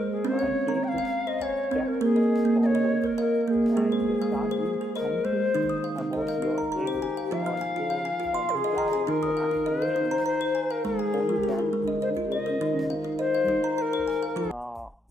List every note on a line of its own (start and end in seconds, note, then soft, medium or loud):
0.00 0.25 G#3 medium
0.00 0.11 A#4 medium
0.00 0.10 D#5 medium
0.12 0.29 G#4 medium
0.25 0.54 C4 medium
0.25 1.98 C#4 medium
0.25 0.85 C#5 medium
0.39 0.83 F5 medium
0.68 0.98 C4 medium
0.68 1.13 A#5 soft
0.84 0.89 G5 medium
0.88 1.29 F5 medium
0.98 1.28 F5 medium
1.27 1.72 C5 medium
1.27 1.44 D#5 medium
1.41 1.89 C#5 medium
1.41 1.72 F5 medium
1.41 1.87 G#5 medium
1.71 2.01 C4 medium
1.88 2.02 A#4 medium
2.01 2.31 A#3 medium
2.01 2.57 G#4 medium
2.01 2.46 A#4 medium
2.16 2.60 D#5 medium
2.45 2.75 A#3 medium
2.63 3.08 C#5 medium
2.63 2.67 D#5 medium
2.75 3.05 D#5 medium
3.04 3.48 A#4 medium
3.04 3.19 A#4 medium
3.18 3.52 A#4 medium
3.18 3.48 D#5 medium
3.18 3.63 F5 medium
3.48 3.78 A#3 medium
3.48 4.95 G#4 medium
3.77 4.07 G#3 medium
3.77 4.22 G#4 medium
3.92 4.37 C5 medium
4.22 4.52 G#3 medium
4.22 4.66 F5 medium
4.51 4.81 C5 medium
4.81 5.25 G#4 medium
4.95 5.26 A#4 medium
4.95 5.25 C5 medium
4.95 5.41 D#5 soft
5.25 5.55 G#3 medium
5.25 5.84 C5 medium
5.55 7.29 D#3 medium
5.55 5.84 D#4 medium
5.69 6.14 D#6 medium
5.84 6.27 F5 medium
5.98 6.29 D#4 medium
6.13 6.69 A#4 medium
6.13 6.58 D#5 medium
6.28 6.73 F5 medium
6.42 6.72 D#4 medium
6.58 6.71 A#5 medium
6.72 7.34 G4 medium
6.72 7.17 A#5 medium
6.87 7.17 C5 medium
7.02 7.47 G#5 medium
7.17 7.47 F5 medium
7.31 9.05 F3 medium
7.31 7.61 F4 medium
7.31 8.52 F5 medium
7.46 7.91 F6 medium
7.61 8.04 G#5 medium
7.76 8.06 F4 medium
7.90 8.35 F5 medium
8.05 8.49 G#5 medium
8.20 8.49 F4 medium
8.34 8.48 C6 medium
8.49 8.56 A#4 medium
8.49 8.94 C6 medium
8.55 9.11 G#4 medium
8.64 8.94 D#5 medium
8.78 9.23 A#5 medium
8.93 9.23 G#5 medium
9.07 10.81 D#3 medium
9.07 9.37 D#4 medium
9.07 9.70 A#4 loud
9.23 9.67 D#6 medium
9.37 9.81 F5 medium
9.51 9.82 D#4 medium
9.66 10.27 C5 medium
9.66 10.11 D#5 medium
9.82 10.26 F5 medium
9.96 10.26 D#4 medium
10.11 10.24 A#5 medium
10.26 10.73 C5 medium
10.26 10.70 A#5 medium
10.41 10.70 C5 medium
10.55 10.98 G#5 medium
10.71 10.85 A#4 medium
10.71 11.00 F5 medium
10.85 11.14 G#3 medium
10.85 11.69 G#4 medium
10.99 11.43 G#5 medium
11.14 11.57 A#4 medium
11.29 11.59 G#3 medium
11.43 11.88 G#4 medium
11.59 12.02 A#4 medium
11.73 12.02 G#3 medium
11.88 12.01 D#5 medium
12.02 12.09 C5 medium
12.02 12.47 D#5 medium
12.17 12.46 F4 medium
12.31 12.76 C5 medium
12.31 12.86 D#5 medium
12.46 12.76 A#4 medium
12.61 14.34 D#3 medium
12.61 12.90 D#4 medium
12.90 13.33 F5 medium
13.04 13.34 D#4 medium
13.19 13.77 C5 medium
13.19 13.64 D#5 medium
13.35 13.78 F5 medium
13.48 13.78 D#4 medium
13.64 13.77 A#5 medium
13.77 13.83 C5 medium
13.77 14.23 A#5 medium
13.82 14.37 A#4 medium
13.93 14.23 C5 medium
14.08 14.51 G#5 medium
14.23 14.51 F5 medium
14.36 14.51 F3 medium
14.36 14.51 F4 medium
14.36 14.51 G#4 medium